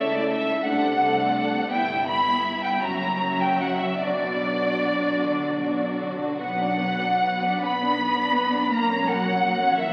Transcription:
Already playing: C#2 C#3 A3 E4 A4 E5
0.13 D5
0.29 E5
0.63 C2 C3 A3 D4 A4 D5 F#5
0.98 A3 D4 A4 D5
1.69 G1 G2 B3 E4 E5 G5
2.04 B3 E4 E5 B5
2.63 G5
2.79 F#1 F#2 F#3 C#4 F#4 E5 A#5
3.19 F#3 C#4 F#4 E5
3.41 G5
3.60 F#5
3.79 E5
3.99 B1 B2 F#3 D4 F#4 D5
4.39 F#3 D4 F#4 D5
5.20 B1 D3
5.60 B2 F#3 D4 F#4 D5
6.01 D3
6.40 B1 F#3 B3 B4 F#5
6.59 D4 D5
6.79 B3 B4
7.01 D4 D5
7.23 B3 B4
7.42 D4 D5
7.62 B1 B3 B4 B5
7.81 D4 D5
8.00 B3 B4
8.17 D4 D5
8.34 B3 B4
8.52 D4 D5
8.71 B1 A#3 A#4 A#5
8.89 C#4 C#5
9.07 F#3 A#3 A#4 F#5
9.25 C#4 C#5
9.42 A#3 A#4
9.59 C#4 C#5
9.77 B1 E3 A#3 A#4 E5

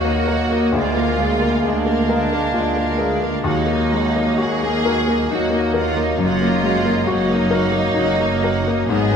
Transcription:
Already playing: D#2 F#3 G#3 A#3 F#4 A#4 D#5
0.05 A#3 D#4 D#5
0.27 F#3 F#4 A#4 F#5
0.51 A#3 D#4 D#5
0.72 D2 G#3 A#3 G#4 D5 F5
0.76 D2 G#3 F4
0.95 A#3 A#4 F5
1.17 G#3 G#4 D5
1.39 A#3 A#4 F5
1.63 D2 G#3 A#3 D4 G#4 D5
1.67 D2 G#3 F5
1.86 A#3 A#4 F5
2.08 G#3 G#4 A#4 D5
2.31 A#3 A#4 F5
2.54 D2 G#3 F4 G#4 D5
2.76 A#3 A#4 F5
2.98 G#3 G#4 A#4 D5
3.21 A#3 A#4 F5
3.44 D#2 F#3 A#3 D#4 F#4 D#5 F#5
3.48 F#3
3.66 A#3 D#4 D#5
3.91 F#3 G#3 F#4 F#5
4.14 A#3 D#4 D#5
4.38 D#2 F#3 F#4 G#4 F#5
4.42 D#2 F#3
4.63 A#3 D#4 D#5
4.85 F#3 F#4 A#4 F#5
5.07 A#3 D#4 D#5
5.31 D#2 F#3 A#3 D#4 F#4 D#5 F#5
5.50 A#3 D#4 D#5
5.74 F#3 F4 F#4 A#4
5.79 F#5
5.96 A#3 D#4
6.00 D#4 D#5
6.18 F#2 F#4
6.22 F#1 F#3 A#3 F4 D#5 F#5
6.41 A#3 D#4
6.48 D#5
6.63 F#3 G#3 F#4
6.69 F#5
6.86 A#3 D#4
6.91 D#5
7.07 F#1 F#2 F#3 D#4 F#4 D#5
7.12 A#3 F#5
7.30 A#3 D#4 D#5
7.51 F#3 F#4 A#4
7.55 F#5
7.72 A#3 D#4
7.77 D#5
7.94 F#1 F#2 F#3 D#4 F#4
7.99 F#5
8.18 A#3 D#4 D#5
8.41 F#3 F#4 A#4
8.45 F#5
8.66 A#3 D#4 D#5
8.88 G#1 G#2 F#3 G#3 B3 G#4 D#5
8.93 D#5
9.11 B3

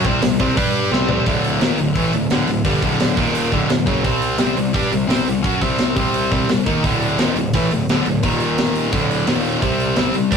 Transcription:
0.05 C2 C3 G3 C4, kick
0.21 C2 C3 G3, snare, open hi-hat
0.40 C2 C3 G3 C4, kick
0.57 G2 G3 D4 G4, kick, open hi-hat
0.91 C2 C3 G3 C4, snare
1.09 C2 C3 G3 C4, floor tom
1.26 D1 D2 A2 D3, kick, open hi-hat
1.44 open hi-hat
1.60 D#1 D#2 A#2 D#3, snare, open hi-hat
1.78 D1 D2 A2, open hi-hat
1.95 A1 A2 E3 A3, kick, open hi-hat
2.13 D1 D2 A2, open hi-hat
2.30 D1 D2 A2 D3, snare, open hi-hat
2.47 D1 D2 A2, open hi-hat
2.64 G1 G2 D3 G3, kick, open hi-hat
2.82 D1 D2 A2 D3, kick, open hi-hat
3.00 snare, open hi-hat
3.17 D#1 D#2 A#2 D#3, kick, open hi-hat
3.35 open hi-hat
3.52 D1 D2 A2 D3, kick, open hi-hat
3.69 D1 D2 A2, snare, open hi-hat
3.86 F#1 F#2 C#3 F#3, kick, open hi-hat
4.03 C2 C3 G3 C4, kick, open hi-hat
4.22 open hi-hat
4.38 C2 C3 G3 C4, snare, open hi-hat
4.57 C2 C3 G3, open hi-hat
4.73 G2 G3 D4 G4, kick, open hi-hat
4.91 C2 C3 G3, open hi-hat
5.07 C2 C3 G3 C4, snare, open hi-hat
5.26 C2 C3 G3, open hi-hat
5.42 F#2 F#3 C#4 F#4, kick, open hi-hat
5.60 C2 C3 G3 C4, kick, open hi-hat
5.78 snare, open hi-hat
5.95 C2 C3 G3 C4, kick, open hi-hat
6.14 open hi-hat
6.31 C2 C3 G3 C4, kick, open hi-hat
6.49 C2 C3 G3, snare, open hi-hat
6.66 D#2 D#3 A#3 D#4, kick, open hi-hat
6.84 D1 D2 A2 D3, kick, open hi-hat
7.02 open hi-hat
7.18 D#1 D#2 A#2 D#3, snare, open hi-hat
7.36 D1 D2 A2, open hi-hat
7.53 A1 A2 E3 A3, kick, open hi-hat
7.71 D1 D2 A2, open hi-hat
7.88 D1 D2 A2 D3, snare, open hi-hat
8.06 D1 D2 A2, open hi-hat
8.23 D#1 D#2 A#2 D#3, kick, open hi-hat
8.40 open hi-hat
8.58 snare, open hi-hat
8.75 open hi-hat
8.91 D1 D2 A2 D3, kick, open hi-hat
9.11 open hi-hat
9.26 D#1 D#2 A#2 D#3, snare, open hi-hat
9.45 open hi-hat
9.62 C2 C3 G3 C4, kick, open hi-hat
9.80 open hi-hat
9.96 C2 C3 G3 C4, snare, open hi-hat
10.13 C2 C3 G3, open hi-hat
10.31 G2 G3 D4 G4, kick, open hi-hat

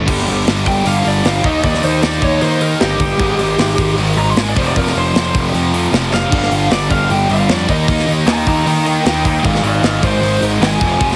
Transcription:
0.05 G1 G2 D3 G3, kick, crash
0.19 snare
0.26 G1 G2 D3 G3, open hi-hat
0.44 G1 G2 D3 G3, snare, open hi-hat
0.63 G1 G2 D3 G3, kick, open hi-hat
0.68 G2 G5
0.83 G1 G2 D3 G3 F5, open hi-hat
1.03 G1 G2 D3 G3, open hi-hat
1.08 D5
1.24 G1 G2 D3 G3 F5, snare, open hi-hat
1.43 D#2 D#3 A#3 D#4 D#5, kick, open hi-hat
1.63 D#2 D#3 A#3 D#4 D5, kick, open hi-hat
1.74 snare
1.82 D#2 D#3 A#3 D#4 C5, open hi-hat
2.01 D#2 D#3 A#3 D#4 D5, snare, open hi-hat
2.21 D#2 D#3 A#3 D#4 C#5, kick, open hi-hat
2.41 D#3 A#3 D#4 C5, open hi-hat
2.60 D#3 A#3 D#4 A#4, open hi-hat
2.80 G1 D#3 A#3 D#4 G4, snare, open hi-hat
3.00 D#3 A#3 D#4, kick, open hi-hat
3.19 G#1 G#2 D#3 G#3, kick, open hi-hat
3.39 G#1 G#2 D#3 G#3, open hi-hat
3.58 G#1 G#2 D#3 G#3, snare, open hi-hat
3.78 G#1 G#2 D#3 G#3, kick, open hi-hat
3.97 G#1 G#2 D#3 G#3, open hi-hat
4.16 G#1 G#2 D#3 G#3 A#5, open hi-hat
4.30 C6
4.36 G#1 G#2 D#3 G#3 G#5, snare, open hi-hat
4.49 D5
4.56 F1 F2 C3 F3 C5, kick, open hi-hat
4.68 D5
4.76 F1 F2 C3 F3 A#4, kick, open hi-hat
4.87 snare
4.94 F1 F2 C3 F3 C5, open hi-hat
5.14 F1 F2 C3 F3, snare, open hi-hat
5.34 F1 F2 C3 F3, kick, open hi-hat
5.52 F2 C3 F3, open hi-hat
5.72 F2 C3 F3, open hi-hat
5.76 F2
5.92 F1 F2 C3 F3, snare, open hi-hat
6.11 F2 C3 F3 F5, snare
6.31 G1 G2 D3 G3, kick, crash
6.43 snare
6.51 G1 G2 D3 G3, open hi-hat
6.70 G1 G2 D3 G3 D5, snare, open hi-hat
6.90 G1 G2 D3 G3 F5, kick, open hi-hat
7.10 G1 G2 D3 G3 G5, open hi-hat
7.29 G1 G2 D3 G3 F5, open hi-hat
7.48 F2 G2 D3 G3 D5, snare, open hi-hat
7.68 D#2 D#3 A#3 D#4 D#5, kick, open hi-hat
7.87 D#2 D#3 A#3 D#4, kick, open hi-hat
7.99 snare
8.05 D#2 D#3 A#3 D#4, open hi-hat
8.26 D#2 D#3 A#3 D#4 G5 A#5, snare, open hi-hat
8.46 D#2 D#3 A#3 D#4 G5 A#5, kick, open hi-hat
8.65 D#3 A#3 D#4 G5 A#5, open hi-hat
8.85 D#3 A#3 D#4 D#5 G5, open hi-hat
9.04 D#2 D#3 A#3 D#4 D#5 G5, snare, open hi-hat
9.25 D#3 A#3 D#4 D#5 G5, kick, open hi-hat
9.43 G#1 G#2 D#3 G#3 D5 F5, kick, open hi-hat
9.55 snare
9.63 G#1 G#2 D#3 G#3 D5 F5, open hi-hat
9.82 G#1 G#2 D#3 G#3 D5 F5, snare, open hi-hat
10.02 G#1 G#2 D#3 G#3 C5, kick, open hi-hat
10.21 G#1 G#2 D#3 G#3, open hi-hat
10.41 G#1 G#2 D#3 G#3, open hi-hat
10.60 G#1 G#2 D#3 G#3 G#5, snare, open hi-hat
10.80 F1 F2 C3 F3, kick, open hi-hat
11.00 F1 F2 C3 F3, kick, open hi-hat
11.12 snare

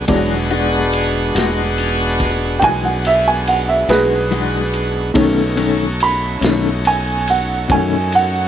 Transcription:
Already playing: D5
0.08 E1 E3 F#3 G#3 B3 D4 F#4, kick, ride
0.50 G#3 D4 F#4, ride
0.93 ride
1.35 E1 G#3 D4 F#4, snare, ride
1.78 ride
2.20 kick, snare, ride
2.59 B1 E3 G#3 D4 F#4 G5, kick, ride
2.64 G#5
2.85 F#5
3.05 E5, ride
3.28 G#5
3.47 F#5, ride
3.69 E5
3.88 B1 G#3 D4 F#4 G#4 B4, snare, ride
4.31 E3 G#3 D4 F#4, ride
4.74 ride
5.14 B1 B2 D#3 A3 C#4, kick, ride
5.18 C#4 D#4 F#4
5.57 D#3 A3 C#4, ride
6.00 B5, ride
6.41 B1 D#3 A3 C#4, snare, ride
6.85 G#5, ride
7.28 F#5, ride
7.68 F#2 B2 D#3 A3 C#4 G#5, kick, ride
8.12 F#5, ride

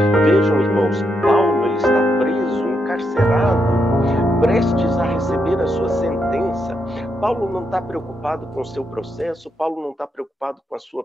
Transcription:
Already playing: G#2 G#4 C5
0.14 G#3 D#4 A#4
0.69 G3
1.23 G#3 F4 G#4
1.84 C4 G#4 C5
2.51 G#3
3.17 A#1 A#4
3.42 F2
3.66 A#2
3.91 C#3
4.17 F3
4.44 A#3
4.72 C#4
5.00 F4
5.29 G4
5.59 A#4
5.90 C#5
6.22 F5

